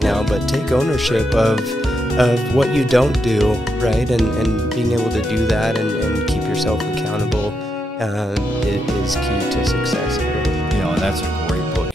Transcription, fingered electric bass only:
0.02 0.21 C#2 medium
0.40 0.50 C#2 medium
0.67 0.77 D#2 medium
0.93 1.03 C#2 medium
1.19 1.29 C#2 medium
1.32 1.52 C#3 medium
1.84 2.04 C#2 medium
2.10 2.20 C#2 medium
2.49 2.59 F#2 medium
2.62 muted fingered electric bass stroke soft
2.75 2.85 C#3 medium
3.01 3.11 C#2 medium
3.41 3.60 C#2 medium
3.66 3.86 G#1 medium
3.93 4.12 D2 medium
4.19 4.38 D#2 medium
4.58 4.68 D#2 medium
4.84 4.94 F#2 medium
5.11 5.20 D#2 medium
5.37 5.46 D#2 medium
5.50 5.69 D#3 medium
6.01 6.21 D2 medium
6.28 6.38 D#2 medium
6.67 6.77 D#2 medium
6.80 muted fingered electric bass stroke soft
6.93 7.03 D#3 medium
7.19 7.29 A#2 medium
8.36 8.56 B1 medium
8.76 8.85 B2 medium
8.89 9.08 B1 medium
9.15 9.34 C#2 medium
9.54 9.64 B1 medium
9.67 9.86 B2 medium
10.06 10.16 B1 medium
10.19 10.29 C#2 medium
10.32 10.42 D2 medium
10.45 10.65 D#2 medium
10.84 10.94 D#3 loud
10.97 11.17 D#2 medium
11.23 11.43 D#2 medium
11.49 11.69 D#3 medium

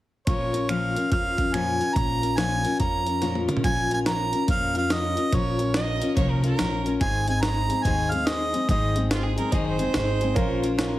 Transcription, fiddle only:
5.74 6.15 D#5 medium
6.16 6.32 C#5 medium
6.30 6.44 A#4 medium
6.45 6.92 A#4 medium
9.10 9.24 F4 medium
9.23 9.37 G#4 medium
9.38 9.53 A#4 medium
9.52 9.65 D#5 medium
9.66 10.89 C5 loud

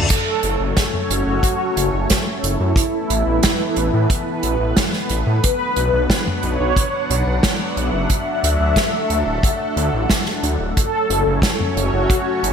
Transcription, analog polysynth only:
0.10 0.97 A4 loud
1.10 2.30 F#4 loud
2.43 5.30 E4 loud
5.43 6.30 B4 loud
6.44 7.63 C#5 loud
7.77 10.63 E5 loud
10.77 11.63 A4 loud
11.77 12.52 F#4 loud

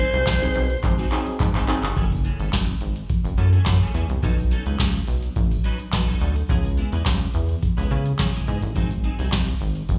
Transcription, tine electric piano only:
0.41 0.66 F#3 medium
0.41 0.66 C4 medium
0.41 0.66 D#4 medium
0.41 0.66 G#4 medium
0.98 1.04 D#4 loud
0.98 1.04 F#4 loud
1.11 1.36 F#3 loud
1.11 1.37 C4 medium
1.11 1.37 D#4 medium
1.11 1.37 G#4 loud
1.68 1.81 F#3 loud
1.68 1.81 C4 medium
1.68 1.82 D#4 medium
1.68 1.82 G#4 loud

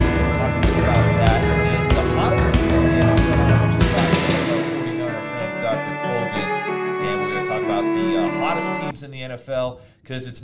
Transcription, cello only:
0.01 0.64 D4 medium
0.65 1.24 D4 medium
1.28 1.93 G#4 medium
1.92 2.55 F#4 medium
2.55 3.20 E4 medium
3.19 3.81 C#4 medium
3.82 4.15 B3 medium
4.13 4.46 D4 medium
4.45 5.10 E4 medium
5.09 5.72 D4 medium
5.73 6.38 D4 soft
6.36 6.70 G#4 medium
6.68 7.65 F#4 medium
7.64 8.29 E4 medium
8.28 8.91 D4 medium

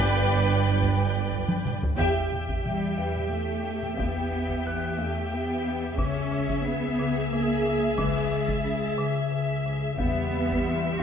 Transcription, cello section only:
0.00 1.78 G2 medium
2.64 3.27 G3 medium
3.31 3.98 A3 medium
3.98 4.98 B3 medium
4.98 5.31 A3 medium
5.32 5.98 B3 medium
5.98 6.63 C#4 medium
6.64 7.31 B3 medium
7.31 7.98 A#3 medium
7.98 8.96 G#3 medium
9.98 10.94 B3 medium
10.98 11.02 F#4 medium

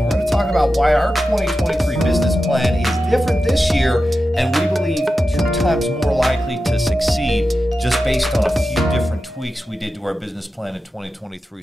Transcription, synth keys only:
0.00 1.94 D3 medium
0.00 1.96 F3 medium
0.00 1.98 A#3 medium
0.00 2.00 F4 medium
1.95 5.32 D#3 medium
1.95 5.34 F#3 medium
2.03 5.36 F3 medium
2.03 5.36 A#3 medium
5.34 8.70 D3 medium
5.34 8.72 F3 medium
5.41 8.74 A#3 medium
5.41 8.76 F4 medium
8.77 8.97 D#3 medium
8.77 8.97 F#3 medium
8.77 8.97 A#3 medium
8.77 8.97 F4 medium

